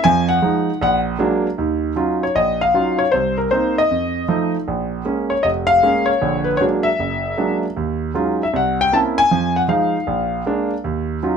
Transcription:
grand piano
0.04 F2 F3 G#5
0.29 F#5
0.42 F3 G#3 D#4
0.81 A#1 F#5
1.19 F#3 G#3 A#3 D4
1.58 D#2 D#3
1.96 F#3 C#4 D#4 F4
2.23 C#5
2.35 A#1 D#5
2.61 F5
2.74 F#3 C#4 D#4 F4
2.99 C#5
3.12 C2 C5
3.38 A#4
3.51 A#3 C4 D#4 C5
3.78 D#5
3.91 F2
4.28 F3 A3 D#4
4.68 A#1
5.05 G#3 A#3 C#4
5.30 C#5
5.43 F1 D#5
5.67 F5
5.83 G#3 A#3 C#4
6.06 C#5
6.22 A#1 D3
6.44 B4
6.57 F#3 G#3 A#3 C#5
6.61 D4
6.83 E5
6.99 F#1
7.37 F#3 G#3 A#3 D4
7.77 D#2
8.14 F#3 G#3 C#4 D#4 F4
8.43 E5
8.53 C2 F#5
8.81 G5
8.92 A#3 C4 C#4 E4 A5
9.18 G#5
9.31 F2 F3
9.56 F#5
9.68 F3 G#3 D#4 F5
10.07 A#1
10.46 G#3 A#3 D4
10.84 D#2
11.23 F#3 C#4 D#4 F4

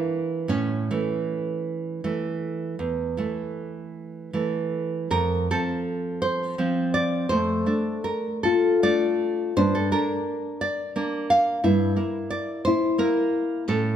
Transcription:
nylon-string guitar
Already playing: E3 A#3 D4 E4
0.48 A2 C#4
0.91 E3 A3
2.04 E3 A3
2.79 E2
3.17 E3 A3
4.33 E3 A3
5.11 F2 A#4
5.51 F3 C4 A4
6.22 C5
6.58 F3 C4
6.94 D5
7.29 F2 A3 C5
7.66 A3 D4
8.04 A#4
8.43 F4 A4
8.83 A3 D4 D5
9.57 G2 D4 C5
9.75 A4
9.92 A#3 D4 A#4
10.61 D5
10.96 A#3 D4
11.30 F5
11.64 G2 E4 E5
11.96 A#3 E4
12.30 D5
12.65 E4 C5
12.98 A#3 E4 A#4
13.68 A2 C#4 A4

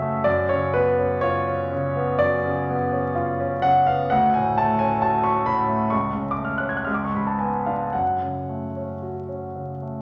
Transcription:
grand piano
Already playing: F#2 C#3 A3 C#4 F#4 E5 F#5
0.02 A3
0.24 F#2 D5
0.49 C#3 C#5
0.74 B3 B4
0.99 C#4
1.21 F4 C#5
1.47 C#4
1.72 C#3
1.96 B3
2.19 F#2 D5
2.46 C#3
2.70 B3
2.92 C#4
3.15 F4
3.40 C#4
3.62 C#3 F#5
3.86 B3 F5
4.10 D2 F#5
4.34 A2 G#5
4.58 A3 A5
4.79 C#4 G#5
5.02 F#4 A5
5.24 C#4 C#6
5.46 A2 B5
5.69 A3
5.90 C#2 C#6
6.15 C#3
6.31 D6
6.37 A3
6.45 F6
6.58 C#4 F#6
6.69 G#6
6.77 F#6
6.85 C#2 F6
6.94 D6
7.05 C#6
7.14 G#2 B5
7.27 A5
7.39 B3 G#5
7.66 D4 F5
7.93 F#2 F#5
8.22 C#3
8.49 A3
8.76 C#4
9.02 F#4
9.29 C#4
9.56 C#3
9.82 A3

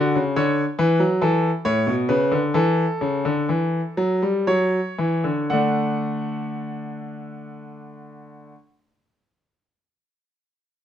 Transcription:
grand piano
Already playing: D3 F#4
0.15 C#3
0.36 D3 C#5
0.79 E3 B4
1.00 F#3
1.22 E3 A4
1.65 A2 C#5
1.87 B2
2.09 C#3 B4
2.32 D3
2.54 E3 A4
3.01 C#3
3.25 D3
3.49 E3
3.97 F#3
4.22 G3
4.47 F#3 C#5
4.98 E3
5.24 D3
5.50 D3 A3 D4 F#5

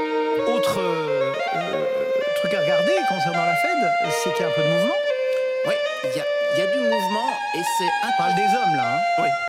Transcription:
violin
Already playing: D#4 A#4
0.38 C#5
0.75 A#4
1.07 C5
1.20 C#5
1.34 D#5
1.39 F5
1.47 G5
1.54 F5
1.61 D#5
1.73 C#5
1.80 C5
2.21 D5
2.97 G5
3.34 F5
4.04 A#4 D#5
4.39 D5
5.05 D5
5.10 C5
5.64 D5
5.86 D#5
6.04 C5
6.20 D5
6.92 A#5
7.28 G#5
7.66 A#5
7.88 G#5
8.08 G5
8.83 F5

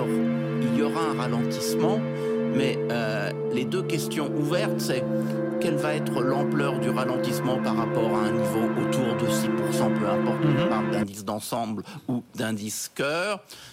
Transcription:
analog synth pad
Already playing: D3 A#3 E4 A4 C5
2.68 D3
3.27 A3
3.56 F4
3.74 E4
4.12 C5

